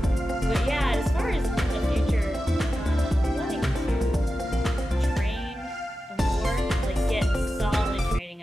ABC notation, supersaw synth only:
X:1
M:4/4
L:1/16
Q:1/4=117
K:F
V:1 name="Supersaw synth"
f2 f2 z2 a2 z g z f d3 z | e2 e2 z2 e2 g2 a z4 z | f2 f2 z2 a2 z g z f2 z3 | z16 |]